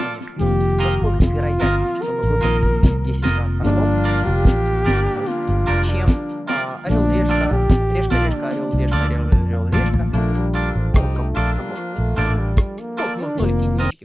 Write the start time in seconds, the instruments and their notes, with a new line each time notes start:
Already playing: fm electric piano D3 F3 A3 A#3 F4, clean electric guitar F4
0.00 clean electric guitar A4 D5
0.20 closed hi-hat
0.36 fm electric piano D#3 F3 A3, trombone G4, closed hi-hat
0.41 fingered electric bass F1, fm electric piano C4 F4
0.46 fm electric piano A#3
0.60 closed hi-hat
0.79 clean electric guitar F4 A#4 D#5, closed hi-hat
1.02 fingered electric bass G1, trombone F4
1.20 fingered electric bass F1, trombone F4, kick, snare, closed hi-hat
1.41 closed hi-hat
1.60 fingered electric bass G1, clean electric guitar F4 A#4 D#5, snare, closed hi-hat
1.81 muted clean electric guitar stroke
2.02 trombone A#4, closed hi-hat
2.23 fingered electric bass A1, closed hi-hat
2.41 fingered electric bass A#1, fm electric piano D#3 F3 A#3 C4 F4, clean electric guitar F4 A#4 D#5, closed hi-hat
2.63 kick, closed hi-hat
2.83 fingered electric bass C2, kick, snare, closed hi-hat
3.05 closed hi-hat
3.22 fingered electric bass F1, clean electric guitar F4 A#4 D#5, snare, closed hi-hat
3.45 closed hi-hat
3.61 fm electric piano D3 F3 G3, saxophone section A#3 D4 F4, trombone D4, closed hi-hat
3.65 fingered electric bass G1, fm electric piano A#3 D#4
3.74 fm electric piano F4
3.85 closed hi-hat
4.04 clean electric guitar F4 A#4 D5, closed hi-hat
4.25 fingered electric bass F1, trombone G4, closed hi-hat
4.45 fingered electric bass A1, kick, snare, closed hi-hat
4.66 closed hi-hat
4.84 fingered electric bass G1, saxophone section G3 A#3 D4, clean electric guitar F4 A#4 D5, snare, closed hi-hat
5.06 muted clean electric guitar stroke
5.26 trombone F4, closed hi-hat
5.47 fingered electric bass G1, closed hi-hat
5.66 fingered electric bass F1, saxophone section G3 A#3 D4, clean electric guitar F4 A#4 D5, closed hi-hat
5.87 trombone D4, closed hi-hat
6.08 kick, snare, closed hi-hat
6.29 closed hi-hat
6.47 clean electric guitar F4 A#4 D5, closed hi-hat
6.86 fingered electric bass A#1, fm electric piano D3 F3 A3, closed hi-hat
6.90 fm electric piano A#3 F4, trombone D4
7.10 closed hi-hat
7.29 clean electric guitar F4 A4 D5, closed hi-hat
7.49 fingered electric bass A#1, trombone G4, closed hi-hat
7.70 fingered electric bass A1, kick, snare, closed hi-hat
7.90 closed hi-hat
8.10 fingered electric bass A#1, clean electric guitar F4 A4 D5, trombone F4, snare, closed hi-hat
8.31 trombone D4, muted clean electric guitar stroke, closed hi-hat
8.51 closed hi-hat
8.71 fingered electric bass C2, closed hi-hat
8.91 fingered electric bass D2, clean electric guitar F4 A4 D5, closed hi-hat
9.12 closed hi-hat
9.32 fingered electric bass F2, fm electric piano A5, kick, high tom
9.53 fm electric piano F5
9.72 fingered electric bass A1, fm electric piano D3 F3 A3 A#3 F4, clean electric guitar F4 A4 D5, mid tom
9.94 floor tom
10.11 fingered electric bass A#1, fm electric piano C3 F3 A4, saxophone section D3 A#3 D4, trombone A3, closed hi-hat
10.17 fm electric piano D4 F4
10.35 trombone G3, closed hi-hat
10.53 saxophone section A#3 D4 F4, clean electric guitar F4 A4 D5, closed hi-hat
10.75 fingered electric bass A1, trombone F3
10.93 fingered electric bass C2, saxophone section C4 D#4 G4, kick, cross-stick, closed hi-hat
11.15 trombone A3, closed hi-hat
11.34 fingered electric bass A#1, saxophone section A#3 D4 F4, clean electric guitar F4 A4 D5, cross-stick, closed hi-hat
11.56 trombone G3, muted clean electric guitar stroke
11.76 trombone F3, closed hi-hat
11.96 fingered electric bass A#1, trombone A3, closed hi-hat
12.16 fingered electric bass A1, saxophone section D3 A#3 D4, clean electric guitar F4 A4 D5, closed hi-hat
12.39 trombone G3
12.57 kick, cross-stick, closed hi-hat
12.78 trombone A#3, cross-stick, closed hi-hat
12.97 clean electric guitar F4 A4 D5, closed hi-hat
13.21 trombone D4
13.35 fm electric piano D#3 A#3 C4, closed hi-hat
13.40 fingered electric bass F1, trombone A#3, fm electric piano F4
13.59 closed hi-hat
13.78 trombone C4, clean electric guitar F4 A#4 D#5, closed hi-hat